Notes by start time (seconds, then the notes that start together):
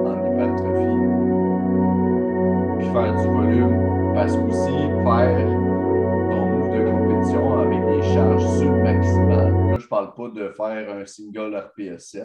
Already playing: F#2 F#3 B3 E4 A4 B4 C#5